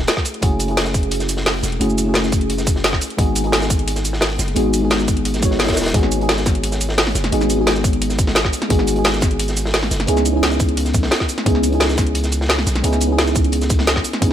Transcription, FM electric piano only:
Already playing: A3 C#4 E4 F#4 G#4
0.41 A3 C#4 E4 F#4 G#4
0.66 A3 C#4 E4 F#4
0.71 G#4
1.79 A3 C#4 E4 F#4 G#4
2.04 A3 C#4 E4 F#4
2.09 G#4
3.17 G#3 B3 D#4 F#4 G#4
3.42 G#3 B3 D#4 F#4
3.47 G#4
4.55 G#3 B3 D#4 F#4 G#4
4.79 G#3 B3 D#4
4.83 F#4 G#4
5.40 G#3 B3 D#4
5.44 F#4 C#5
5.93 G#3 B3 D#4 F#4 G#4
6.17 G#3 B3 D#4
6.21 F#4 G#4
7.31 G#3 B3 D#4 F#4 G#4
7.56 G#3 B3 D#4 F#4
7.61 G#4
8.69 G#3 B3 D#4 F#4 G#4
8.94 G#3 B3 D#4 F#4
8.99 G#4
10.07 B3 C#4 D#4 E4 G#4
10.32 B3 C#4 D#4 E4
10.37 G#4
11.45 B3 C#4 D#4 E4 G#4
11.70 B3 C#4 D#4 E4
11.75 G#4
12.82 B3 C#4 D#4 E4 G#4
13.07 B3 C#4 D#4 E4
13.12 G#4
14.21 B3 C#4 D#4 E4 G#4

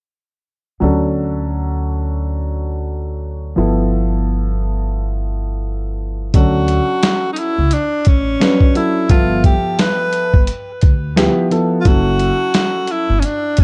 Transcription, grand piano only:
0.80 F#3 C#4 D4 A4
3.56 F3 B3 E4 A4
6.34 F#3 C#4 D4 A4
8.40 F#3 C#4 D4 B4
8.74 F#3 C#4 D4 A4
9.09 F3 B3 A4 E5
11.16 F3 B3 E4 G4
11.50 F3 B3 E4 A4
11.85 F#3 C#4 E4 A4

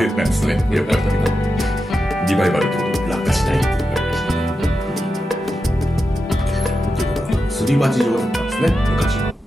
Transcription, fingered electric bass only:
0.25 G1
0.92 G1
1.93 E1
3.28 E1
4.29 E2
4.63 E1
5.64 E1
6.32 E1
7.33 G1
8.68 G1

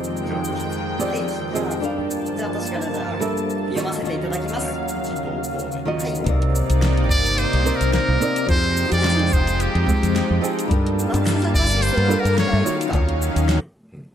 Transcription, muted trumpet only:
7.10 D5
7.38 C5
7.76 A#4
7.94 A#4
8.49 C5
8.93 D5
9.33 C5
9.61 G4
11.55 D5
11.82 C5
12.20 A#4
12.39 C#5

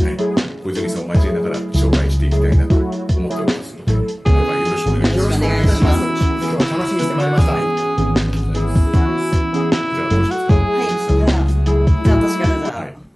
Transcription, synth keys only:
Already playing: F#3 A3 E4 F#4
0.18 F#3 A3 E4 G#4
0.75 F#3 A3 E4 A4
1.14 F#3 A3 E4 G#4
1.74 F#3 A3 E4 G#4
2.31 F#3 A3 E4 G#4
2.70 F#3 A3 E4 F#4
3.29 F#3 A3 E4 G#4
3.87 F#3 A3 E4 A4
4.26 E3 B3 C#4 G#4
4.85 E3 B3 C#4 G#4
5.42 E3 B3 C#4 G#4
5.81 E3 B3 C#4 F#4
6.41 E3 B3 C#4 G#4
6.98 E3 B3 C#4 B4
7.37 E3 B3 C#4 G#4
7.97 E3 B3 C#4 G#4
8.54 E3 B3 C#4 G#4
8.93 E3 B3 C#4 F#4
9.53 E3 B3 C#4 G#4
10.10 F#3 A3 E4 A4
10.49 F#3 A3 E4 G#4
11.08 F#3 A3 E4 G#4
11.65 F#3 A3 E4 G#4
12.04 F#3 A3 E4 F#4
12.64 F#3 A3 E4 G#4

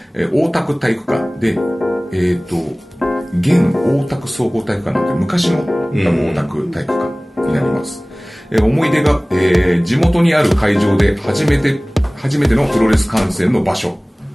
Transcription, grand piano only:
1.08 G#3 C4 F4 C5
1.56 G#3 C4 F4 A#4
1.81 G#3 C4 F4 A#4
3.01 G#3 C4 F4 C5
3.50 G#3 C4 F4 A#4
3.74 G#3 C4 F4 A#4
4.95 G#3 C4 F4 C5
5.43 G#3 C4 F4 A#4
5.68 G#3 C4 F4 A#4
6.89 G#3 C4 F4 C5
7.37 G#3 C4 F4 A#4
7.61 G#3 C4 F4 A#4
8.82 G#3 C4 F4 C5
9.30 G#3 C4 F4 A#4
9.55 G#3 C4 F4 A#4
10.76 G#3 C4 F4 C5
11.24 G#3 C4 F4 A#4
11.48 G#3 C4 F4 A#4
12.69 G#3 C4 F4 C5
13.17 G#3 C4 F4 A#4

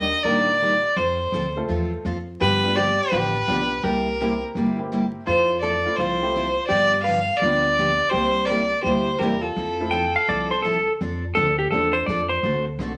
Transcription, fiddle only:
Already playing: D#5
0.23 D5
0.96 C5
2.41 B4
2.76 D5
3.11 B4
3.83 A#4
5.26 C5
5.61 D5
5.97 C5
6.67 D5
7.03 F5
7.37 D5
8.10 C5
8.45 D5
8.83 C5
9.19 A#4
9.42 A4

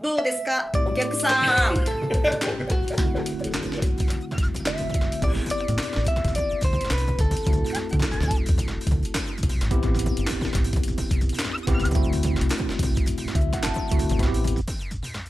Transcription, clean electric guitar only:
0.18 E5
0.75 D5
1.31 C5
1.88 A4
2.43 G4
2.72 F#4
4.67 E5
5.24 D5
5.51 D5
6.08 E5
6.36 D5
6.65 C5
6.92 B4
7.21 A4

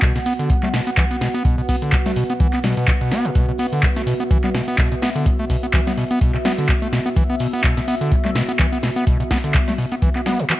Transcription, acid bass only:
0.02 B2
0.16 B2
0.26 B3
0.39 D3
0.50 A2
0.63 A3
0.74 B2
0.87 B3
0.98 E3
1.11 B3
1.21 B2
1.34 B3
1.45 B2
1.58 B2
1.69 B3
1.82 D3
1.93 A2
2.06 A3
2.17 B2
2.30 B3
2.40 E3
2.54 B3
2.64 B2
2.77 B2
2.88 B2
3.01 B2
3.11 B3
3.25 B2
3.35 B2
3.49 B2
3.59 B3
3.73 D3
3.83 A2
3.96 A3
4.07 B2
4.20 B3
4.31 E3
4.44 B3
4.54 B2
4.68 B3
4.78 B2
4.92 B2
5.02 B3
5.16 D3
5.26 A2
5.39 A3
5.50 B2
5.63 B3
5.74 E3
5.87 B3
5.97 B2
6.11 B3
6.21 B2
6.34 B2
6.45 B3
6.58 D3
6.69 A2
6.82 A3
6.93 B2
7.06 B3
7.16 E3
7.30 B3
7.40 B2
7.53 B3
7.64 B2
7.77 B2
7.88 B3
8.01 D3
8.11 A2
8.25 A3
8.35 B2
8.49 B3
8.59 E3
8.72 B3
8.83 B2
8.96 B3
9.07 B2
9.20 B2
9.31 B3
9.44 D3
9.55 A2
9.68 A3
9.79 B2
9.92 B3
10.02 E3
10.16 B3
10.26 B3
10.39 B2
10.50 E3

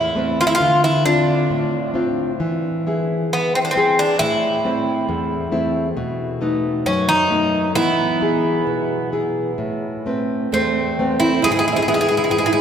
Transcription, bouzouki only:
Already playing: E4
0.41 F4
0.47 E4
0.55 F4
0.84 E4
1.06 D4
3.33 B3
3.55 C4
3.65 D4
3.71 C4
3.99 D4
4.19 E4
6.86 C#4
7.09 D#4
7.75 E4
10.54 C4
11.20 E4
11.44 G#4
11.52 G#4
11.59 G#4
11.68 G#4
11.76 G#4
11.82 G#4
11.88 G#4
11.94 G#4
12.01 G#4
12.09 G#4
12.17 G#4
12.24 G#4
12.31 G#4
12.38 G#4
12.46 G#4
12.53 G#4

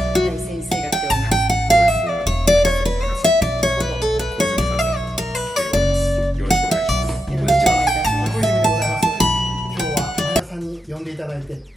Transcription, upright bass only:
Already playing: B1
1.10 A1
2.26 E1
3.41 B1
4.58 B1
5.73 F#1
6.89 B1
7.27 C#2
7.66 B1
8.04 A1
9.20 B1
10.36 A1

